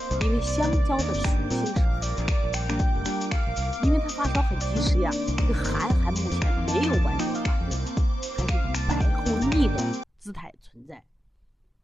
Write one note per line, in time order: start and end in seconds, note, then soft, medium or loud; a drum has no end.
0.00 1.48 A#3 medium
0.00 1.47 C4 medium
0.00 0.23 C5 medium
0.00 1.47 C5 medium
0.00 10.04 D6 medium
0.11 0.19 C2 loud
0.11 closed hi-hat medium
0.11 cabasa medium
0.21 0.46 D5 loud
0.21 finger snap loud
0.21 kick loud
0.21 closed hi-hat medium
0.21 cabasa soft
0.37 0.83 C2 medium
0.47 1.26 D5 loud
0.47 open hi-hat loud
0.47 cabasa medium
0.62 1.22 D#3 medium
0.62 1.22 A#3 medium
0.62 1.22 D4 loud
0.62 closed hi-hat medium
0.62 cabasa medium
0.73 kick loud
0.73 closed hi-hat medium
0.73 cabasa soft
0.99 1.11 D#2 loud
0.99 open hi-hat loud
0.99 cabasa loud
1.14 1.47 G1 medium
1.14 closed hi-hat medium
1.14 cabasa medium
1.24 1.47 D#3 medium
1.24 1.47 A#3 medium
1.24 1.47 D4 loud
1.24 1.78 G5 loud
1.24 finger snap loud
1.24 kick loud
1.24 closed hi-hat medium
1.24 cabasa soft
1.50 1.63 A#2 loud
1.50 1.68 G3 medium
1.50 3.55 G3 medium
1.50 1.69 A#3 medium
1.50 1.69 C4 medium
1.50 3.55 F4 medium
1.50 3.55 A#4 medium
1.50 open hi-hat loud
1.50 cabasa loud
1.66 closed hi-hat medium
1.66 cabasa medium
1.76 2.12 A#1 loud
1.76 2.04 F5 loud
1.76 kick loud
1.76 closed hi-hat medium
1.76 cabasa soft
2.02 2.27 D5 loud
2.02 open hi-hat loud
2.02 cabasa loud
2.17 2.26 A#1 loud
2.17 closed hi-hat medium
2.17 cabasa medium
2.28 2.55 D5 loud
2.28 finger snap loud
2.28 kick loud
2.28 closed hi-hat medium
2.28 cabasa soft
2.44 2.90 A#1 medium
2.53 3.31 G5 loud
2.53 finger snap medium
2.53 open hi-hat loud
2.53 cabasa loud
2.69 3.03 G3 medium
2.69 3.03 A#3 medium
2.69 3.03 D4 medium
2.69 finger snap medium
2.69 closed hi-hat medium
2.69 cabasa medium
2.79 kick loud
2.79 closed hi-hat medium
2.79 cabasa soft
2.95 3.03 F1 medium
3.05 3.31 G3 loud
3.05 3.32 A#3 medium
3.05 3.32 D4 loud
3.05 finger snap medium
3.05 open hi-hat loud
3.05 cabasa medium
3.21 closed hi-hat medium
3.21 cabasa medium
3.31 3.85 F5 loud
3.31 finger snap loud
3.31 kick loud
3.31 closed hi-hat medium
3.31 cabasa soft
3.47 3.55 A#1 medium
3.56 3.70 C2 medium
3.56 9.74 A#3 medium
3.56 9.74 C4 medium
3.56 9.74 C5 medium
3.56 open hi-hat medium
3.56 cabasa loud
3.73 closed hi-hat medium
3.73 cabasa medium
3.83 4.26 D#5 loud
3.83 kick loud
3.83 closed hi-hat soft
3.83 cabasa soft
4.09 open hi-hat loud
4.09 cabasa loud
4.24 4.33 C2 loud
4.24 4.62 G5 loud
4.24 closed hi-hat medium
4.24 cabasa medium
4.35 finger snap loud
4.35 kick loud
4.35 closed hi-hat medium
4.35 cabasa soft
4.51 4.97 C2 loud
4.61 5.64 D5 loud
4.61 open hi-hat medium
4.61 cabasa medium
4.76 5.36 D#3 medium
4.76 5.36 A#3 medium
4.76 5.36 D4 loud
4.76 closed hi-hat medium
4.76 cabasa medium
4.86 kick loud
4.86 closed hi-hat medium
4.86 cabasa soft
5.12 open hi-hat loud
5.12 cabasa loud
5.28 5.61 C2 loud
5.28 closed hi-hat medium
5.28 cabasa medium
5.38 5.61 D#3 loud
5.38 5.61 A#3 medium
5.38 5.61 D4 loud
5.38 finger snap loud
5.38 kick loud
5.38 closed hi-hat soft
5.38 cabasa soft
5.64 5.76 G1 loud
5.64 5.82 D#3 medium
5.64 5.82 A#3 medium
5.64 5.83 C4 medium
5.64 open hi-hat loud
5.64 cabasa loud
5.80 closed hi-hat medium
5.80 cabasa medium
5.90 6.26 F2 medium
5.90 7.69 F4 medium
5.90 kick loud
5.90 closed hi-hat medium
5.90 cabasa soft
6.16 open hi-hat loud
6.16 cabasa loud
6.31 6.40 F2 loud
6.31 closed hi-hat medium
6.31 cabasa medium
6.42 6.66 F5 loud
6.42 finger snap loud
6.42 kick loud
6.42 closed hi-hat medium
6.42 cabasa soft
6.57 7.04 F2 medium
6.68 7.21 A5 loud
6.68 open hi-hat medium
6.68 cabasa loud
6.83 7.17 F3 medium
6.83 7.17 A#3 medium
6.83 7.17 D#4 medium
6.83 finger snap medium
6.83 closed hi-hat medium
6.83 cabasa soft
6.93 kick loud
6.93 closed hi-hat medium
6.93 cabasa soft
7.09 7.17 C2 medium
7.19 7.45 F3 medium
7.19 7.45 A#3 medium
7.19 7.45 D#4 loud
7.19 7.36 G5 loud
7.19 finger snap medium
7.19 open hi-hat loud
7.19 cabasa loud
7.35 7.71 F5 medium
7.35 closed hi-hat medium
7.35 cabasa soft
7.45 finger snap loud
7.45 kick loud
7.45 closed hi-hat medium
7.45 cabasa soft
7.61 7.69 F2 medium
7.71 7.83 C2 medium
7.71 open hi-hat loud
7.71 cabasa medium
7.86 closed hi-hat medium
7.86 cabasa medium
7.97 kick loud
7.97 closed hi-hat medium
7.97 cabasa soft
8.23 open hi-hat loud
8.23 cabasa medium
8.38 8.46 C2 loud
8.38 closed hi-hat medium
8.38 cabasa medium
8.48 8.73 F5 loud
8.48 finger snap loud
8.48 kick loud
8.48 closed hi-hat medium
8.48 cabasa soft
8.64 9.11 C2 medium
8.75 9.02 A5 loud
8.75 finger snap medium
8.75 open hi-hat medium
8.75 cabasa medium
8.90 9.49 D#3 medium
8.90 9.50 A#3 medium
8.90 9.50 D4 loud
8.90 closed hi-hat medium
8.90 cabasa medium
9.00 9.44 G5 loud
9.00 kick loud
9.00 closed hi-hat medium
9.00 cabasa soft
9.26 9.38 D#2 loud
9.26 open hi-hat loud
9.26 cabasa medium
9.41 9.74 G1 medium
9.41 9.54 A#5 loud
9.41 closed hi-hat medium
9.41 cabasa medium
9.52 9.75 D#3 loud
9.52 9.75 A#3 medium
9.52 9.75 D4 loud
9.52 10.03 G5 loud
9.52 finger snap loud
9.52 kick loud
9.52 closed hi-hat medium
9.52 cabasa soft
9.78 9.90 A#2 loud
9.78 9.96 G3 medium
9.78 10.04 G3 medium
9.78 9.96 A#3 medium
9.78 9.96 C4 medium
9.78 10.04 F4 medium
9.78 10.04 A#4 medium
9.78 open hi-hat medium
9.78 cabasa medium
9.93 closed hi-hat medium
9.93 cabasa medium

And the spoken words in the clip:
因为香蕉的属性是寒的，因为他发烧很及时呀，这个寒还目前没有完全化热。还是以白厚腻的姿态存在。